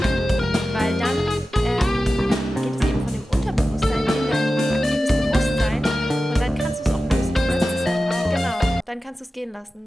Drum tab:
HH |xxxxxxx|xxxxxxx|xxxxxxx|xxxxxxx|
SD |--o-o--|--o-o--|--o----|--o----|
BD |oo----o|oo--o-o|oo----o|oo--o-o|

HH |xxxxxxx|
SD |--o---o|
BD |oo----o|